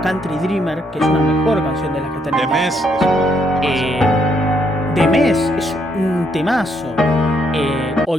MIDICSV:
0, 0, Header, 1, 2, 480
1, 0, Start_track
1, 0, Tempo, 664525
1, 730, Time_signature, 6, 3, 24, 8
1, 5819, End_track
2, 0, Start_track
2, 0, Title_t, "Grand piano"
2, 0, Program_c, 0, 0
2, 0, Control_c, 0, 64, 127
2, 0, Note_on_c, 0, 34, 64
2, 0, Note_on_c, 0, 46, 69
2, 0, Note_on_c, 0, 62, 67
2, 0, Note_on_c, 0, 68, 61
2, 0, Note_on_c, 0, 70, 62
2, 0, Note_on_c, 0, 77, 77
2, 693, Note_off_c, 0, 62, 0
2, 697, Note_off_c, 0, 68, 0
2, 698, Note_off_c, 0, 46, 0
2, 699, Note_off_c, 0, 34, 0
2, 701, Note_off_c, 0, 70, 0
2, 707, Note_off_c, 0, 77, 0
2, 718, Note_on_c, 0, 63, 64
2, 727, Note_on_c, 0, 67, 58
2, 728, Note_on_c, 0, 39, 63
2, 729, Note_on_c, 0, 51, 61
2, 733, Note_on_c, 0, 70, 61
2, 741, Control_c, 0, 64, 0
2, 741, Note_on_c, 0, 79, 73
2, 846, Control_c, 0, 64, 127
2, 1674, Note_off_c, 0, 79, 0
2, 1681, Note_on_c, 0, 84, 55
2, 1685, Note_on_c, 0, 79, 45
2, 1800, Note_off_c, 0, 84, 0
2, 1802, Note_off_c, 0, 79, 0
2, 1810, Note_on_c, 0, 82, 54
2, 1813, Note_on_c, 0, 77, 47
2, 2039, Note_off_c, 0, 82, 0
2, 2040, Note_off_c, 0, 77, 0
2, 2049, Note_on_c, 0, 79, 52
2, 2053, Note_on_c, 0, 73, 48
2, 2136, Note_off_c, 0, 63, 0
2, 2140, Note_off_c, 0, 67, 0
2, 2141, Note_off_c, 0, 39, 0
2, 2141, Note_off_c, 0, 51, 0
2, 2144, Note_off_c, 0, 70, 0
2, 2172, Note_on_c, 0, 61, 66
2, 2172, Note_on_c, 0, 66, 63
2, 2175, Note_on_c, 0, 30, 63
2, 2175, Note_on_c, 0, 70, 58
2, 2176, Note_on_c, 0, 42, 62
2, 2180, Control_c, 0, 64, 0
2, 2181, Note_on_c, 0, 78, 76
2, 2278, Note_off_c, 0, 79, 0
2, 2280, Note_off_c, 0, 73, 0
2, 2325, Control_c, 0, 64, 127
2, 2864, Note_off_c, 0, 30, 0
2, 2865, Note_off_c, 0, 42, 0
2, 2888, Note_off_c, 0, 78, 0
2, 2891, Note_on_c, 0, 44, 62
2, 2892, Note_off_c, 0, 61, 0
2, 2892, Note_off_c, 0, 66, 0
2, 2892, Note_on_c, 0, 60, 65
2, 2893, Note_off_c, 0, 70, 0
2, 2893, Note_on_c, 0, 32, 63
2, 2896, Note_on_c, 0, 68, 59
2, 2896, Note_on_c, 0, 69, 63
2, 2899, Note_on_c, 0, 78, 72
2, 2901, Control_c, 0, 64, 0
2, 3017, Control_c, 0, 64, 127
2, 3582, Note_off_c, 0, 44, 0
2, 3584, Note_off_c, 0, 32, 0
2, 3594, Note_on_c, 0, 61, 66
2, 3600, Note_off_c, 0, 68, 0
2, 3605, Note_on_c, 0, 64, 58
2, 3608, Note_on_c, 0, 40, 65
2, 3609, Note_on_c, 0, 52, 68
2, 3611, Note_on_c, 0, 68, 64
2, 3612, Note_off_c, 0, 60, 0
2, 3614, Note_off_c, 0, 69, 0
2, 3615, Note_off_c, 0, 78, 0
2, 3616, Note_on_c, 0, 76, 68
2, 3621, Control_c, 0, 64, 0
2, 3765, Control_c, 0, 64, 127
2, 5015, Note_off_c, 0, 61, 0
2, 5020, Note_off_c, 0, 64, 0
2, 5022, Note_off_c, 0, 40, 0
2, 5022, Note_off_c, 0, 52, 0
2, 5023, Note_off_c, 0, 68, 0
2, 5026, Note_off_c, 0, 76, 0
2, 5039, Note_on_c, 0, 58, 68
2, 5040, Note_on_c, 0, 51, 68
2, 5042, Note_on_c, 0, 63, 65
2, 5043, Note_on_c, 0, 68, 64
2, 5044, Note_on_c, 0, 39, 62
2, 5049, Note_on_c, 0, 75, 76
2, 5061, Control_c, 0, 64, 0
2, 5172, Control_c, 0, 64, 127
2, 5738, Note_off_c, 0, 51, 0
2, 5740, Note_off_c, 0, 39, 0
2, 5742, Note_off_c, 0, 58, 0
2, 5746, Note_off_c, 0, 63, 0
2, 5753, Note_on_c, 0, 58, 65
2, 5754, Note_off_c, 0, 75, 0
2, 5756, Note_on_c, 0, 63, 62
2, 5760, Note_on_c, 0, 39, 69
2, 5760, Note_on_c, 0, 51, 67
2, 5762, Note_on_c, 0, 65, 50
2, 5765, Note_on_c, 0, 75, 78
2, 5768, Note_off_c, 0, 68, 0
2, 5781, Control_c, 0, 64, 0
2, 5814, Note_off_c, 0, 65, 0
2, 5819, Note_off_c, 0, 39, 0
2, 5819, Note_off_c, 0, 51, 0
2, 5819, Note_off_c, 0, 58, 0
2, 5819, Note_off_c, 0, 63, 0
2, 5819, Note_off_c, 0, 75, 0
2, 5819, End_track
0, 0, End_of_file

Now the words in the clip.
Country Dreamer, que es una mejor canción de las que están en The el Mess disco. es una- un temazo. Eh, The Mess es un temazo. Eh, o